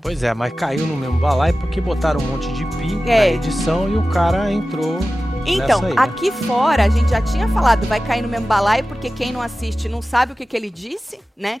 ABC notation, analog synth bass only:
X:1
M:4/4
L:1/16
Q:"Swing 16ths" 1/4=85
K:Edor
V:1 name="Analog synth bass" clef=bass
E,,, z4 z E,,2 B,,,4 E,,,3 E,,,- | E,,,6 E,,2 z4 B,,,2 E,,,2 | D,,, z4 z D,,2 A,,,4 D,,,3 D,,,- | D,,,6 D,,4 D,,, z4 z |]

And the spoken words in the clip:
Pois é, mas caiu no mesmo balaio porque botaram um monte de pi é. na edição e o cara entrou então, aí, né? aqui fora, a gente já tinha falado, vai cair no mesmo balaio, porque quem não assiste não sabe o que, que ele disse, né?